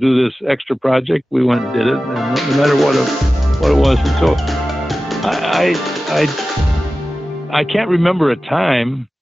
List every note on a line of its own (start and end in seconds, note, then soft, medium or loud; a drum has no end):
1.52 3.20 D3 medium
1.52 2.12 C4 medium
1.52 2.12 G4 medium
1.52 2.12 A#4 medium
1.52 3.20 C5 medium
1.52 2.12 D5 medium
1.52 2.12 E5 medium
1.52 riser medium
2.16 3.18 D4 medium
2.16 3.18 A4 medium
2.16 3.18 C5 medium
2.16 3.18 E5 medium
2.16 3.18 F5 loud
2.37 snare medium
2.37 clap medium
2.51 snare medium
2.65 snare medium
2.79 snare medium
2.93 snare medium
3.07 snare loud
3.21 3.83 C2 loud
3.21 3.81 C4 medium
3.21 4.89 D4 medium
3.21 3.81 G4 medium
3.21 3.81 A#4 medium
3.21 3.81 D5 medium
3.21 3.81 E5 medium
3.21 kick loud
3.21 snare soft
3.21 closed hi-hat medium
3.21 riser medium
3.43 closed hi-hat medium
3.54 kick medium
3.54 closed hi-hat medium
3.64 snare medium
3.64 closed hi-hat medium
3.85 4.92 D2 loud
3.85 5.73 C3 medium
3.85 5.73 A3 medium
3.85 4.87 D4 medium
3.85 4.87 A4 medium
3.85 4.87 C5 medium
3.85 4.87 E5 medium
3.85 4.87 F5 loud
3.85 3.92 G5 medium
3.85 kick loud
3.85 open hi-hat medium
3.96 4.03 G5 medium
4.06 4.13 G5 medium
4.06 snare medium
4.06 closed hi-hat medium
4.17 4.23 G5 medium
4.27 kick loud
4.27 cross-stick medium
4.27 closed hi-hat medium
4.38 4.45 F5 medium
4.38 closed hi-hat medium
4.48 4.56 F5 medium
4.48 snare medium
4.48 closed hi-hat medium
4.69 cross-stick medium
4.69 closed hi-hat medium
4.90 5.73 A1 loud
4.90 5.71 A3 medium
4.90 5.71 G4 medium
4.90 6.58 G4 medium
4.90 5.71 C5 medium
4.90 5.71 E5 medium
4.90 5.08 G5 medium
4.90 5.71 A5 medium
4.90 kick loud
4.90 snare medium
4.90 closed hi-hat medium
5.12 snare medium
5.12 closed hi-hat medium
5.23 5.52 G5 medium
5.23 kick medium
5.23 closed hi-hat medium
5.33 snare medium
5.33 closed hi-hat medium
5.54 5.71 C6 medium
5.54 kick loud
5.54 snare medium
5.54 open hi-hat medium
5.75 6.58 G1 loud
5.75 6.56 G3 medium
5.75 6.56 D4 medium
5.75 6.56 A#4 medium
5.75 6.56 F5 medium
5.75 6.56 A5 medium
5.75 snare medium
5.75 closed hi-hat medium
5.86 snare medium
5.96 kick loud
5.96 snare medium
5.96 closed hi-hat medium
6.07 6.36 A5 medium
6.07 snare medium
6.07 closed hi-hat medium
6.17 kick medium
6.17 snare loud
6.17 closed hi-hat medium
6.29 snare medium
6.39 6.60 G5 medium
6.39 snare loud
6.39 closed hi-hat medium
6.50 snare loud
6.60 6.79 D2 loud
6.60 6.76 D4 medium
6.60 6.76 A4 medium
6.60 6.76 C5 medium
6.60 6.76 E5 medium
6.60 6.76 F5 loud
6.60 kick loud
6.60 floor tom loud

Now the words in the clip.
do this extra project. We went and did it, and no, no matter what it, what it was. And so, I, I, I I can't remember a time